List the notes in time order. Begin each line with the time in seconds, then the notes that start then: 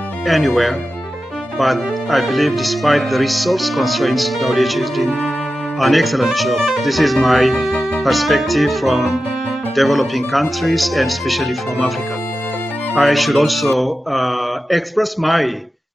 Already playing: G2 D4 G4 D5
0.12 F2 F4 A#4 F5
0.32 D4 D5
0.52 F4 A#4
0.63 G4
0.72 F4 D5
0.92 F4 A4
1.03 G4
1.12 A4 C5
1.22 A#4
1.31 A#2 D4 D5 F5
1.52 D#4
1.70 F4
1.81 G4
1.89 A4
2.09 A#4
2.28 G4
2.46 A2 F4 D#5
2.58 D#4
2.66 F4
2.84 C4
3.59 A#2 D4 D5 F5
3.78 D#4
3.97 F4
4.07 G4
4.16 A4
4.34 A#4
4.53 G4
4.70 D3 F4 A#5
4.82 D#4
4.91 F4
5.09 D4
5.82 A#2 F4 D5 A#5
5.94 A4
6.02 A#2 A#4 D5 A#5
6.20 A#2 C5 D5 A#5
6.31 D5
6.38 A#2 D5 D#5 A#5
6.57 A#2 D5 A#5
6.68 C5
6.76 A#2 A#4 D5 A#5
6.95 D#2 G4 D#5 A#5
7.15 D#2 D#5 A#5
7.33 D#2 D#5 A#5
7.52 D#2 D#5 A#5
7.72 D#2 D#5 A#5
7.91 D#2 D#5 A#5
8.09 D2 D4 F5 A#5
8.27 D2 D#4 F5 A#5
8.47 D#2 F4 D#5 A#5
8.56 G4
8.65 D#2 A4 D#5 A#5
8.75 G4
8.85 F2 D#4 C5 A5
9.05 F2 C4 C5 A5
9.24 A#2 C4 D5 A#5
9.44 A#2 D5 A#5
9.63 A#2 A#3 D5 G5
9.84 A#2 D5 A5
10.03 A#2 D5 A#5
10.14 C6
10.23 A#2 D5 D6
10.42 F2 F4 C5 F5
10.53 G5
10.62 A4 F5
10.81 F4 C5 F5
10.91 G5
11.00 A4 F5 A5
11.11 A#5
11.19 F4 C5 C6
11.29 A#5
11.38 A4 F5 A5
11.57 A2 A4 C5 G5
11.66 F5
11.75 F4 A4 E5
11.94 A4 C5 F5
12.14 F4 A4
12.33 A4 C5
12.53 F4 A4
12.70 A#2 D4 D5 A#5
12.79 C6
12.88 F4 F5 A#5
13.07 D4 D5 A#5
13.17 C6
13.25 F4 F5 D6
13.35 E6
13.44 D4 D5 F6
13.54 E6
13.63 F4 F5 D6